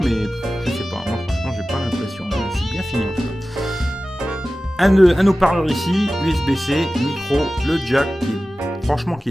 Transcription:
0.03 0.41 A#1 medium
0.03 0.68 A#4 medium
0.03 kick loud
0.03 closed hi-hat medium
0.43 0.65 A#1 medium
0.43 0.55 D4 medium
0.43 0.55 F4 medium
0.43 0.55 G#4 medium
0.43 0.55 C5 medium
0.43 snare soft
0.43 closed hi-hat medium
0.66 1.04 F2 medium
0.66 1.25 D5 medium
0.66 snare loud
0.66 closed hi-hat medium
1.05 1.28 F2 medium
1.05 1.17 D4 medium
1.05 1.18 F4 medium
1.05 1.18 G#4 medium
1.05 1.18 C5 medium
1.05 closed hi-hat medium
1.29 1.66 F2 medium
1.29 1.66 E5 medium
1.29 kick loud
1.29 snare soft
1.29 closed hi-hat medium
1.68 1.90 F2 medium
1.68 1.80 D4 medium
1.68 1.80 F4 medium
1.68 1.80 G#4 medium
1.68 1.81 C5 medium
1.68 2.31 D5 medium
1.68 snare soft
1.68 closed hi-hat medium
1.92 2.29 G2 medium
1.92 snare loud
1.92 closed hi-hat medium
2.31 2.53 G2 medium
2.31 2.43 D4 medium
2.31 2.43 F4 medium
2.31 2.43 G#4 medium
2.31 2.53 A#4 medium
2.31 2.43 C5 medium
2.31 kick medium
2.31 closed hi-hat medium
2.54 2.92 F1 medium
2.54 4.39 A4 medium
2.54 kick loud
2.54 closed hi-hat medium
2.93 3.16 F1 medium
2.93 3.06 D#4 medium
2.93 3.06 G4 medium
2.93 3.06 A4 medium
2.93 3.06 C5 medium
2.93 closed hi-hat medium
3.17 3.55 A1 medium
3.17 snare loud
3.17 closed hi-hat medium
3.56 3.79 A1 medium
3.56 3.68 D#4 medium
3.56 3.68 G4 medium
3.56 3.68 A4 medium
3.56 3.68 C5 medium
3.56 closed hi-hat medium
3.62 4.06 F5 medium
3.80 4.17 C2 medium
3.80 kick loud
3.80 snare soft
3.80 closed hi-hat medium
4.04 4.23 D#5 medium
4.19 4.42 C2 medium
4.19 4.31 D#4 medium
4.19 4.31 G4 medium
4.19 4.32 A4 medium
4.19 4.32 C5 medium
4.19 snare soft
4.19 closed hi-hat medium
4.27 4.34 A#4 medium
4.27 4.33 C#5 medium
4.27 4.47 F5 medium
4.43 4.80 D2 medium
4.43 4.94 C5 medium
4.43 snare medium
4.64 kick medium
4.83 5.05 D2 medium
4.83 4.95 D#4 medium
4.83 4.94 G4 medium
4.83 4.95 A4 medium
4.83 4.95 C5 medium
4.83 kick loud
5.06 5.43 A#1 medium
5.06 kick loud
5.06 crash medium
5.45 5.67 A#1 medium
5.45 5.57 D4 medium
5.45 5.57 F4 medium
5.45 5.57 G#4 medium
5.45 5.57 C5 medium
5.45 closed hi-hat medium
5.69 6.06 F2 medium
5.69 5.90 A#4 medium
5.69 snare loud
5.69 closed hi-hat medium
5.93 6.12 G4 medium
6.07 6.31 F2 medium
6.07 6.20 D4 medium
6.07 6.20 F4 medium
6.07 6.20 G#4 medium
6.07 6.20 D5 medium
6.07 closed hi-hat medium
6.13 6.32 A#4 medium
6.31 6.69 F2 medium
6.31 6.54 A#4 medium
6.31 kick loud
6.31 snare soft
6.31 closed hi-hat medium
6.55 6.74 G4 medium
6.71 6.93 F2 medium
6.71 6.83 D4 medium
6.71 6.83 F4 medium
6.71 6.83 G#4 medium
6.71 6.83 C5 medium
6.71 closed hi-hat medium
6.75 6.95 A#4 medium
6.94 7.32 G2 medium
6.94 7.16 A#4 medium
6.94 snare loud
6.94 closed hi-hat medium
7.17 7.37 G4 medium
7.33 7.56 D2 medium
7.33 7.46 D4 medium
7.33 7.46 F4 medium
7.33 7.46 G#4 medium
7.33 7.46 C5 medium
7.33 kick medium
7.33 closed hi-hat medium
7.39 7.58 A#4 medium
7.57 7.95 D#2 medium
7.57 9.20 G4 loud
7.57 kick loud
7.57 closed hi-hat medium
7.97 8.20 D#2 medium
7.97 8.09 C#4 medium
7.97 8.09 F4 medium
7.97 8.09 G4 medium
7.97 8.09 A#4 medium
7.97 snare soft
7.97 closed hi-hat medium
8.21 8.58 G2 medium
8.21 snare loud
8.21 closed hi-hat medium
8.58 8.82 G2 medium
8.58 8.71 C#4 medium
8.58 8.71 F4 medium
8.58 8.71 G4 medium
8.58 8.71 A#4 medium
8.58 closed hi-hat medium
8.84 9.20 A#2 medium
8.84 kick loud
8.84 snare soft
8.84 closed hi-hat medium

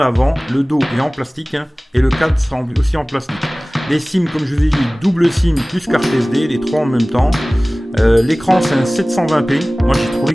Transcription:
0.15 kick medium
0.15 closed hi-hat medium
0.36 snare soft
0.48 closed hi-hat medium
0.81 snare medium
0.81 closed hi-hat medium
1.00 closed hi-hat soft
1.13 closed hi-hat medium
1.46 closed hi-hat medium
1.78 closed hi-hat medium
1.97 kick medium
2.11 snare loud
2.11 closed hi-hat medium
2.30 kick medium
2.43 closed hi-hat medium
2.76 kick medium
2.76 closed hi-hat medium
3.09 closed hi-hat medium
3.29 snare soft
3.41 snare medium
3.41 closed hi-hat medium
3.74 snare medium
3.74 closed hi-hat medium
3.92 closed hi-hat soft
4.06 closed hi-hat medium
4.26 snare soft
4.39 closed hi-hat medium
4.58 kick medium
4.72 snare loud
4.72 closed hi-hat medium
5.04 closed hi-hat medium
5.24 snare soft
5.37 kick medium
5.37 closed hi-hat medium
5.57 snare soft
5.57 triangle medium
5.70 closed hi-hat medium
5.87 8.44 A#3 medium
5.87 8.45 D4 medium
5.87 8.46 F4 medium
5.92 8.47 G4 medium
6.02 snare loud
6.02 closed hi-hat medium
6.02 tambourine medium
6.21 closed hi-hat soft
6.35 closed hi-hat medium
6.67 closed hi-hat medium
7.00 closed hi-hat medium
7.19 kick medium
7.33 snare loud
7.33 closed hi-hat medium
7.33 tambourine medium
7.51 kick medium
7.65 closed hi-hat medium
7.98 kick medium
7.98 closed hi-hat medium
8.17 triangle medium
8.30 closed hi-hat medium
8.47 9.74 A#3 medium
8.47 9.75 D4 medium
8.47 9.76 F4 medium
8.47 snare soft
8.52 9.77 C5 medium
8.63 snare loud
8.63 closed hi-hat medium
8.63 tambourine medium
8.96 closed hi-hat medium
9.28 closed hi-hat medium
9.49 snare soft
9.61 closed hi-hat medium
9.78 10.31 A#3 medium
9.78 10.31 D4 medium
9.78 10.31 F4 medium
9.78 kick medium
9.83 10.31 C5 medium
9.94 snare loud
9.94 closed hi-hat medium
9.94 tambourine medium
10.12 triangle medium
10.27 closed hi-hat medium

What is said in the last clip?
l'avant, le dos est en plastique hein, et le cadre sera aussi en plastique. Les SIM, comme je vous ai dit, double SIM plus carte SD, les trois en même temps. Euh, l'écran c'est un 720p. Moi j'ai trouvé